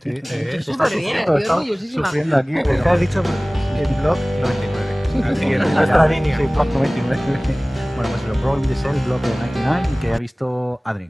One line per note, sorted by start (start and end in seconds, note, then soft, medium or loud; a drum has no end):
0.25 closed hi-hat soft
0.85 closed hi-hat soft
1.44 closed hi-hat soft
2.05 closed hi-hat soft
2.65 3.51 G1 medium
2.65 4.15 G2 medium
2.65 kick loud
2.65 open hi-hat medium
2.95 4.45 D3 medium
2.95 open hi-hat soft
3.25 3.84 G3 medium
3.25 snare medium
3.25 open hi-hat medium
3.54 3.69 G1 medium
3.54 4.44 D4 medium
3.54 kick medium
3.54 open hi-hat soft
3.84 5.01 G1 medium
3.84 5.35 G3 medium
3.84 kick medium
3.84 open hi-hat medium
4.15 5.05 B3 medium
4.15 open hi-hat soft
4.44 5.05 D4 medium
4.44 snare medium
4.44 open hi-hat medium
4.74 7.16 G4 medium
4.74 open hi-hat soft
5.04 5.33 D#2 medium
5.04 6.55 D#3 medium
5.04 kick medium
5.04 open hi-hat medium
5.34 5.92 G2 medium
5.34 5.63 G3 medium
5.34 open hi-hat soft
5.64 6.24 G3 medium
5.64 snare loud
5.64 open hi-hat medium
5.94 6.23 D#2 medium
5.94 6.86 D#4 medium
5.94 kick medium
5.94 open hi-hat soft
6.24 6.53 D#2 medium
6.24 7.45 G3 medium
6.24 kick loud
6.24 open hi-hat medium
6.54 7.41 A#1 medium
6.54 7.46 A#3 medium
6.54 kick medium
6.54 open hi-hat soft
6.70 snare soft
6.84 8.34 D#4 medium
6.84 snare loud
6.84 open hi-hat medium
7.14 7.46 G4 medium
7.14 open hi-hat soft
7.44 8.31 C2 medium
7.44 8.96 C3 medium
7.44 kick medium
7.44 open hi-hat medium
7.74 8.04 G3 medium
7.74 open hi-hat soft
8.04 8.64 G3 medium
8.04 snare medium
8.04 open hi-hat medium
8.34 8.49 C2 medium
8.34 9.24 D#4 medium
8.34 kick medium
8.34 open hi-hat soft
8.63 9.81 C2 medium
8.63 9.85 G3 medium
8.63 kick medium
8.63 open hi-hat medium
8.93 9.85 C4 medium
8.93 open hi-hat soft
9.23 9.85 D#4 medium
9.23 snare loud
9.23 open hi-hat medium
9.53 9.85 G4 medium
9.53 open hi-hat soft
9.84 10.13 G#1 medium
9.84 10.18 G#2 medium
9.84 kick loud
9.84 open hi-hat medium
10.14 10.18 C2 medium
10.14 10.18 D#3 medium
10.14 open hi-hat soft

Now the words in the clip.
Sí, eh, Súper bien, estoy orgullosísima. sufriendo aquí. pero- has dicho Block 99. Así es, es nuestra línea. Sí, Block 99. bueno, pues eso, Brawl in the Cell Block 99, que ha visto Adri.